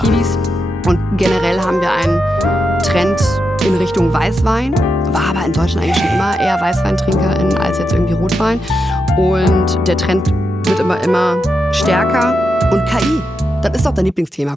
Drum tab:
HH |xxxxxx|xxxxxx|xxxxxx|xxxxxx|
SD |---o--|---o--|---o--|---o--|
BD |o-o---|--o--o|o-o---|--o--o|

HH |xxxxxx|xxxxxx|
SD |---o--|---o--|
BD |o-o---|--o--o|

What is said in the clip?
Piwis. Und generell haben wir einen Trend in Richtung Weißwein. War aber in Deutschland eigentlich schon immer eher Weißweintrinkerin als jetzt irgendwie Rotwein. Und der Trend wird immer, immer stärker. Und KI, das ist doch dein Lieblingsthema.